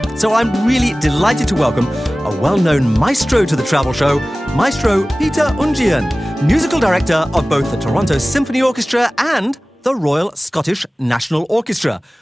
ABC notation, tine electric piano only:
X:1
M:4/4
L:1/8
Q:"Swing 16ths" 1/4=118
K:Gm
V:1 name="Tine electric piano"
[CD^FAd]2 z3 [CDFAd]2 z | [CD^FAd]2 z3 [CDFAd]2 [B,D=FGd]- | [B,DFGd]2 z3 [B,DFGd] [B,DF_Ac]2 | [A,^C=EG^c]2 z3 [A,CEGc] [A,CEGc]2 |
[B,DFGd] z6 z |]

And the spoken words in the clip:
So I'm really delighted to welcome a well-known maestro to the travel show, Maestro Peter Oundjian, musical director of both the Toronto Symphony Orchestra and the Royal Scottish National Orchestra.